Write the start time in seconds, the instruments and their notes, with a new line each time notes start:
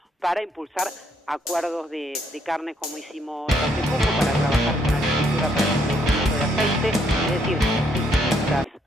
0.79 closed hi-hat
1.47 closed hi-hat
2.15 closed hi-hat
2.83 closed hi-hat
3.49 picked electric bass D1, distorted electric guitar D2, kick, crash
3.67 picked electric bass D1, distorted electric guitar D2
3.84 picked electric bass D1, distorted electric guitar D2, crash
4.00 picked electric bass A1, distorted electric guitar A2, kick
4.19 picked electric bass D1, distorted electric guitar D2, snare, crash
4.35 picked electric bass D1, distorted electric guitar D2
4.52 picked electric bass A#1, distorted electric guitar A#2, kick, crash
4.70 picked electric bass D1, distorted electric guitar D2
4.85 picked electric bass D1, distorted electric guitar D2, kick
4.90 crash
5.03 picked electric bass D1, distorted electric guitar D2
5.22 picked electric bass D1, distorted electric guitar D2, crash
5.38 picked electric bass D1, distorted electric guitar D2
5.43 snare
5.55 picked electric bass G1, distorted electric guitar G2, snare, crash
5.74 picked electric bass D1, distorted electric guitar D2
5.90 picked electric bass D1, distorted electric guitar D2, crash
6.07 picked electric bass F1, distorted electric guitar F2, kick, snare
6.26 picked electric bass D1, distorted electric guitar D2, kick, crash
6.41 picked electric bass D1, distorted electric guitar D2
6.58 picked electric bass G1, distorted electric guitar G2, crash
6.75 picked electric bass D1, distorted electric guitar D2
6.93 picked electric bass D1, distorted electric guitar D2, snare, crash
7.09 picked electric bass E1, distorted electric guitar E2, kick
7.27 picked electric bass D1, distorted electric guitar D2, crash
7.44 picked electric bass D1, distorted electric guitar D2
7.60 picked electric bass A1, distorted electric guitar A2, kick, crash
7.77 picked electric bass D1, distorted electric guitar D2
7.95 picked electric bass D1, distorted electric guitar D2, crash
8.12 picked electric bass D1, distorted electric guitar D2, kick
8.30 picked electric bass D1, distorted electric guitar D2, snare, crash
8.47 picked electric bass D1, distorted electric guitar D2